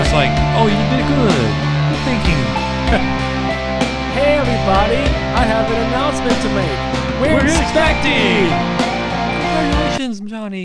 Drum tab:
CC |x-x-x-x-x-x-x-x-|x-x-x-x-x-x-x-x-|x-x-x-x-x-x-----|x-x-x-x-x-x-x-x-|
SD |--------o-------|--------o-------|--------o---o---|--------o-------|
T1 |----------------|----------------|-------------o--|----------------|
T2 |----------------|----------------|--------------o-|----------------|
FT |----------------|----------------|---------------o|----------------|
BD |o-o-----------o-|--o-----------o-|o-o-------------|o-o-----------o-|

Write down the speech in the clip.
just like, "Oh, you did good. Good thinking." Hey, everybody, I have an announcement to make. We're, We're expecting. expecting. Congratulations, Johnny.